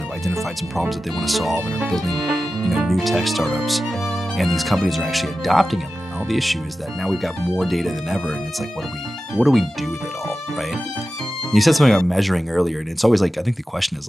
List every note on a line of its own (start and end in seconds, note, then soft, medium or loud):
0.01 0.11 A#5 loud
0.10 0.51 F2 medium
0.10 0.82 A4 medium
0.10 0.83 A5 loud
0.35 0.47 A3 medium
0.59 1.00 C2 medium
0.85 0.96 A3 medium
1.07 1.48 D2 loud
1.07 1.45 F4 loud
1.07 1.46 F5 loud
1.33 1.44 A3 loud
1.43 1.54 A#4 loud
1.43 1.58 A#5 loud
1.55 1.96 A2 loud
1.55 1.90 A4 loud
1.55 1.93 A5 loud
1.80 1.91 C#4 loud
1.91 2.03 G4 loud
1.91 2.03 G5 loud
2.03 2.43 D3 loud
2.03 2.73 F4 loud
2.03 2.74 F5 loud
2.28 2.39 D4 loud
2.51 2.91 A2 loud
2.74 2.86 D4 loud
2.98 3.43 A2 loud
2.98 3.20 F4 loud
2.98 3.31 A4 loud
2.98 3.36 A5 loud
3.21 3.48 D#4 loud
3.33 3.48 D5 loud
3.33 3.47 D6 loud
3.46 3.95 A#2 loud
3.46 3.94 D4 loud
3.46 3.81 C5 loud
3.46 3.81 C6 loud
3.82 3.96 A#4 loud
3.82 3.93 A#5 loud
3.92 4.42 G2 loud
3.92 4.42 A#3 loud
3.92 4.31 D5 loud
3.92 4.29 D6 loud
4.29 4.40 G5 loud
4.29 4.35 G6 loud
4.40 4.88 D#2 loud
4.40 4.88 C4 medium
4.40 4.79 F5 loud
4.40 4.79 F6 loud
4.77 4.89 D#5 loud
4.77 4.89 D#6 loud
4.88 5.83 E2 medium
4.88 5.34 C4 medium
4.88 5.28 E5 loud
4.88 5.25 E6 loud
5.26 5.38 D5 medium
5.26 5.31 D6 loud
5.38 5.87 C4 medium
5.38 5.77 C5 medium
5.38 5.75 C6 medium
5.75 5.87 A#4 medium
5.75 5.91 A#5 medium
5.87 6.65 F2 medium
5.87 6.65 C4 medium
5.87 6.61 A4 medium
5.87 6.63 A5 medium
6.87 6.95 A#2 medium
6.87 6.95 D4 medium
6.87 7.22 F5 medium
6.87 7.26 F6 medium
7.12 7.20 A#2 medium
7.12 7.20 D4 medium
7.24 7.38 A5 medium
7.24 7.39 A6 medium
7.36 7.44 A#2 medium
7.36 7.44 D4 medium
7.36 7.63 G5 medium
7.36 7.62 G6 medium
7.61 7.69 A#2 medium
7.61 7.69 D4 medium
7.61 7.84 F5 medium
7.61 7.85 F6 loud
7.85 7.93 A2 medium
7.85 7.93 F4 medium
7.85 8.83 D#5 loud
7.85 8.80 D#6 loud
8.10 8.18 A2 medium
8.10 8.18 F4 medium
8.32 8.41 A2 medium
8.32 8.40 F4 medium
8.56 8.66 A2 medium
8.56 8.64 F4 medium
8.81 8.90 A#2 medium
8.81 8.89 D4 medium
8.81 9.19 F5 loud
8.81 9.20 F6 loud
9.04 9.13 A#2 medium
9.04 9.12 D4 medium
9.18 9.29 A5 medium
9.18 9.32 A6 loud
9.28 9.38 A#2 medium
9.28 9.36 D4 medium
9.28 9.38 G5 medium
9.28 9.53 G6 medium
9.52 9.61 A#2 medium
9.52 9.60 D4 medium
9.52 9.76 F5 loud
9.52 9.61 F6 loud
9.75 9.85 D3 loud
9.75 9.83 D4 medium
9.75 10.70 D5 loud
9.75 10.74 D6 loud
10.00 10.08 D3 medium
10.00 10.08 D4 medium
10.24 10.32 D3 medium
10.24 10.33 D4 medium
10.48 10.56 D3 medium
10.48 10.56 D4 medium
10.72 10.80 A#2 loud
10.72 10.81 D4 medium
10.72 11.08 G5 loud
10.72 11.08 G6 loud
10.96 11.04 A#2 loud
10.96 11.04 D4 medium
11.08 11.21 D6 loud
11.08 11.21 D7 loud
11.18 11.28 C3 medium
11.18 11.26 D#4 medium
11.18 11.57 C6 loud
11.18 11.58 C7 loud
11.43 11.51 C3 medium
11.43 11.51 D#4 medium
11.55 11.68 A#5 loud
11.55 11.67 A#6 loud
11.66 11.76 C#3 loud
11.66 11.75 E4 medium
11.66 12.01 A5 loud
11.66 12.01 A6 loud
11.89 12.00 C#3 medium
11.89 11.97 E4 medium